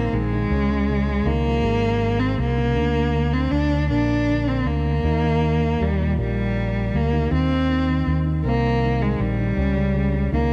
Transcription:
Already playing: grand piano D#3 C4, cello A#3
0.13 fretless electric bass A#1, grand piano D#3, cello G#3
0.33 grand piano D#3
0.50 fretless electric bass C#2, grand piano C#4
0.70 grand piano C#3
0.89 grand piano C#3
1.07 grand piano C#3
1.25 fretless electric bass C#2, grand piano D#3, cello A#3
1.46 grand piano F3
1.62 fretless electric bass G#1, grand piano G#3
2.19 cello C4
2.38 fretless electric bass C2, cello A#3
2.58 grand piano C#3
2.75 fretless electric bass D2, grand piano D3
2.95 grand piano D3
3.14 grand piano D3
3.33 grand piano D3, cello C4
3.51 fretless electric bass D2, grand piano D3, cello D4
3.72 grand piano D3
3.90 fretless electric bass A#1, grand piano A#3, cello D4
4.09 grand piano D3
4.29 grand piano D3
4.48 grand piano D3, cello C4
4.65 fretless electric bass D2, grand piano D3, cello A#3
4.85 grand piano D3
5.03 fretless electric bass D#2, grand piano D#4
5.23 grand piano D#3
5.41 grand piano D#3
5.61 grand piano D#3
5.80 fretless electric bass D#2, grand piano G3, cello G3
6.00 grand piano A#2
6.18 fretless electric bass A#1, cello G3, grand piano A#3
6.94 fretless electric bass D2, cello A#3
7.13 grand piano D#3
7.31 fretless electric bass D#2, grand piano D#3, cello C4
7.50 grand piano D#3
7.70 grand piano D#3
7.89 grand piano D#3
8.07 fretless electric bass D#2, grand piano D#3
8.26 grand piano D#3
8.44 fretless electric bass C2, cello A#3, grand piano C4
8.64 grand piano D#3
8.83 grand piano D#3
9.01 grand piano D#3, cello G#3
9.19 fretless electric bass A#1, grand piano D#3, cello G3
9.38 grand piano D#3
9.57 fretless electric bass C#2, grand piano C#4
9.76 grand piano C#3
9.94 grand piano C#3
10.13 grand piano C#3
10.32 fretless electric bass C#2, grand piano D#3, cello A#3

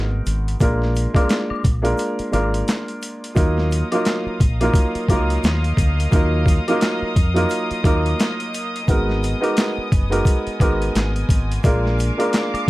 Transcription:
Already playing: fingered electric bass G#1, upright piano G#3 B3 D#4 F#4 A#4
0.26 fingered electric bass G#1, closed hi-hat, shaker
0.48 closed hi-hat
0.60 fingered electric bass A#1, upright piano G#3 A#3 D4 F4 A#4, kick, closed hi-hat, shaker
0.82 snare
0.95 closed hi-hat, shaker
1.13 upright piano G#3 A#3 D4 F4 A#4, kick, closed hi-hat, high woodblock
1.29 snare, clap, closed hi-hat, shaker
1.50 muted fingered electric bass stroke, high woodblock
1.64 fingered electric bass A#1, kick, closed hi-hat, shaker
1.82 upright piano G#3 A#3 D4 F4 A#4, closed hi-hat
1.98 closed hi-hat, shaker
2.19 muted fingered electric bass stroke, closed hi-hat
2.31 fingered electric bass G#1, upright piano G#3 A#3 D4 F4 A#4, closed hi-hat, high woodblock, shaker
2.54 closed hi-hat
2.68 snare, clap, closed hi-hat, shaker
2.88 closed hi-hat
3.02 closed hi-hat, shaker
3.24 closed hi-hat
3.35 fingered electric bass D#2, upright piano F#3 A#3 D#4 F4 A#4, string section A#4 D#5 F5 D#6, kick, closed hi-hat, shaker
3.58 snare
3.71 closed hi-hat, shaker
3.92 upright piano F#3 A#3 D#4 F4 A#4, closed hi-hat, high woodblock
4.05 snare, clap, closed hi-hat, shaker
4.26 muted fingered electric bass stroke
4.40 fingered electric bass A#1, kick, closed hi-hat, shaker
4.60 upright piano F#3 A#3 D#4 F4 A#4, closed hi-hat, high woodblock
4.74 kick, closed hi-hat, shaker
4.95 muted fingered electric bass stroke, closed hi-hat
5.08 fingered electric bass C#2, upright piano F#3 A#3 D#4 F4 A#4, kick, closed hi-hat, high woodblock, shaker
5.30 closed hi-hat
5.44 fingered electric bass D#2, snare, clap, closed hi-hat, shaker
5.64 closed hi-hat
5.77 fingered electric bass D2, kick, closed hi-hat, shaker
6.00 closed hi-hat
6.11 fingered electric bass D#2, upright piano F#3 A#3 D#4 F4 A#4, kick, closed hi-hat, shaker
6.46 kick, closed hi-hat, shaker
6.68 upright piano F#3 A#3 D#4 F4 A#4, closed hi-hat, high woodblock
6.81 snare, clap, closed hi-hat, shaker
7.02 muted fingered electric bass stroke
7.16 fingered electric bass F2, kick, closed hi-hat, shaker
7.34 upright piano F#3 A#3 D#4 F4 A#4, closed hi-hat, high woodblock
7.49 closed hi-hat, shaker
7.71 muted fingered electric bass stroke, closed hi-hat
7.83 fingered electric bass D#2, upright piano F#3 A#3 D#4 F4 A#4, kick, closed hi-hat, high woodblock, shaker
8.06 closed hi-hat
8.20 snare, clap, closed hi-hat, shaker
8.40 closed hi-hat
8.54 closed hi-hat, shaker
8.76 closed hi-hat
8.87 fingered electric bass G#1, upright piano G#3 B3 D#4 F#4 A#4, string section B3 G#5, kick, closed hi-hat, shaker
9.09 snare
9.23 closed hi-hat, shaker
9.40 upright piano G#3 B3 D#4 F#4 A#4, closed hi-hat, high woodblock
9.57 snare, clap, closed hi-hat, shaker
9.78 muted fingered electric bass stroke
9.92 fingered electric bass F#1, kick, closed hi-hat, shaker
10.10 upright piano G#3 B3 D#4 F#4 A#4, closed hi-hat, high woodblock
10.25 kick, closed hi-hat, shaker
10.47 muted fingered electric bass stroke, closed hi-hat
10.60 fingered electric bass G#1, upright piano G#3 B3 D#4 F#4 A#4, kick, closed hi-hat, high woodblock, shaker
10.82 closed hi-hat
10.95 fingered electric bass G#1, snare, clap, closed hi-hat, shaker
11.16 closed hi-hat
11.29 fingered electric bass G#1, kick, closed hi-hat, shaker
11.52 closed hi-hat
11.63 fingered electric bass A#1, upright piano G#3 A#3 D4 F4 A#4, string section A#4 F5 D6, kick, closed hi-hat, shaker
11.85 snare
11.99 closed hi-hat, shaker
12.17 upright piano G#3 A#3 D4 F4 A#4, closed hi-hat, high woodblock
12.33 snare, clap, closed hi-hat, shaker
12.54 muted fingered electric bass stroke, closed hi-hat, high woodblock

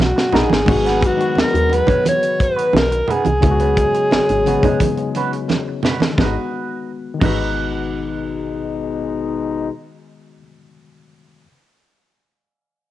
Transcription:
Already playing: reed electric piano B2 F#3 G#3 A#3
0.00 fm bass B1, alto saxophone F#4, snare
0.16 muted clean electric guitar stroke, snare
0.32 fm bass A#1, trombone section D#3 B3 D#4, clean electric guitar B3 F#4 A#4, snare, muted conga, low conga
0.37 alto saxophone G#4
0.50 fm bass G#1, muted clean electric guitar stroke, snare, high conga
0.65 fm bass G#1, reed electric piano D#3 G#3 B3 F#4, trombone section F#3 G#3 B3, muted clean electric guitar stroke, kick, crash, muted conga, low conga
0.85 clean electric guitar D#4 F#4 B4, snare, closed hi-hat
1.01 kick, closed hi-hat, muted conga
1.06 alto saxophone F#4
1.17 reed electric piano D#3 G#3 B3, muted clean electric guitar stroke, closed hi-hat
1.21 reed electric piano F#4
1.35 fm bass D#2, muted clean electric guitar stroke, snare, muted conga
1.40 alto saxophone A#4
1.53 fm bass D#2, muted clean electric guitar stroke, closed hi-hat
1.69 clean electric guitar D#4 F#4 B4, closed hi-hat, muted conga
1.74 alto saxophone B4
1.87 clean electric guitar D#4 F#4 C#5, kick, closed hi-hat, low conga
2.05 alto saxophone C#5, muted clean electric guitar stroke, closed hi-hat, high conga
2.22 muted clean electric guitar stroke, closed hi-hat
2.40 alto saxophone B4, kick, closed hi-hat
2.56 clean electric guitar D#4 F#4 B4, closed hi-hat
2.73 fm bass B1, alto saxophone A#4, muted clean electric guitar stroke, snare, high conga
2.92 muted clean electric guitar stroke, closed hi-hat
3.08 clean electric guitar D#4 F#4 B4, alto saxophone G#4, closed hi-hat, muted conga, low conga
3.25 fm bass C2, muted clean electric guitar stroke, closed hi-hat, high conga
3.41 fm bass C#2, reed electric piano C#3 G#3 B3 F4, trombone section F#3 G#3 C#4, muted clean electric guitar stroke, kick, closed hi-hat, muted conga, low conga
3.51 reed electric piano F#4
3.60 clean electric guitar C#4 F#4 B4, closed hi-hat
3.77 muted clean electric guitar stroke, kick, closed hi-hat
3.94 muted clean electric guitar stroke, closed hi-hat
4.11 fm bass G#1, muted clean electric guitar stroke, snare, muted conga
4.29 fm bass G#1, muted clean electric guitar stroke, closed hi-hat
4.44 reed electric piano C#3 G#3 B3 F#4, clean electric guitar C#4 F#4 B4, closed hi-hat, muted conga
4.62 reed electric piano C#3 G#3 B3 D#4, clean electric guitar C#4 F#4 C#5, kick, closed hi-hat, low conga
4.80 muted clean electric guitar stroke, kick, closed hi-hat, muted conga, high conga
4.97 muted clean electric guitar stroke, closed hi-hat
5.15 clean electric guitar C#4 F#4 B4, closed hi-hat, muted conga
5.33 muted clean electric guitar stroke, closed hi-hat
5.50 muted clean electric guitar stroke, snare, muted conga, high conga
5.68 muted clean electric guitar stroke
5.83 clean electric guitar C#4 F#4 B4, snare, low conga
6.00 snare, high conga
6.10 reed electric piano D#3
6.15 fm bass G#1, trombone section B2 G#3 D#4, reed electric piano G#3, clean electric guitar D#4, kick, snare, high conga
6.20 reed electric piano B3, clean electric guitar F#4 B4
6.26 reed electric piano F#4
7.14 reed electric piano D#3
7.19 fm bass G#1, trombone section B2 G#3 D#4, reed electric piano G#3, clean electric guitar D#4, kick, crash, high conga
7.23 reed electric piano B3, clean electric guitar F#4 B4
7.29 reed electric piano F#4

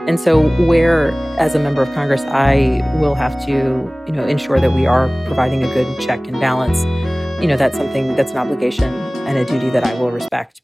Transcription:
0.00 grand piano B3 F#4 G#4
0.33 fingered electric bass B1, grand piano B3 C#4 D#4, soprano saxophone B4
0.69 grand piano B3 C#4 D#4
1.04 grand piano B3 C#4 D#4, soprano saxophone C#5
1.39 grand piano B3 C#4 D#4, soprano saxophone D#5
1.74 grand piano B3 C#4 D#4, soprano saxophone D#5
2.10 grand piano B3 C#4 D#4
2.45 fingered electric bass B1, grand piano B3 C#4 D#4, soprano saxophone F#5
2.80 grand piano B3 C#4 D#4
3.15 grand piano B3 C#4 D#4
3.50 grand piano B3 C#4 D#4
3.86 grand piano C#4 D#4
4.20 grand piano B3 C#4 D#4
4.55 fingered electric bass E2, grand piano G#3 E4 F#4, soprano saxophone G#5
4.91 grand piano G#3 E4 F#4, soprano saxophone D#5
5.26 grand piano G#3 E4 F#4, soprano saxophone E5
5.62 grand piano G#3 E4 F#4, soprano saxophone C#5
5.97 grand piano G#3 E4 F#4, soprano saxophone B4
6.33 grand piano G#3 E4 F#4, soprano saxophone A#4
6.67 fingered electric bass E2, grand piano G#3 E4 F#4, soprano saxophone B4
7.02 grand piano G#3 E4 F#4, soprano saxophone C#5
7.38 grand piano G#3 E4 F#4, soprano saxophone D#5
7.73 grand piano G#3 E4 F#4, soprano saxophone E5
8.08 grand piano G#3 E4 F#4
8.43 grand piano G#3 E4 F#4
8.78 fingered electric bass F#2, tonewheel organ E3 F#3 A#3 C#4 F#4, grand piano A#3 E4 F#4, soprano saxophone C#5, kick, closed hi-hat
9.14 grand piano A#3 E4 F#4, closed hi-hat
9.49 grand piano A#3 E4 F#4, soprano saxophone D#5, closed hi-hat
9.84 grand piano A#3 E4 F#4, soprano saxophone E5, snare, closed hi-hat
10.19 grand piano A#3 E4 F#4, soprano saxophone E5, closed hi-hat

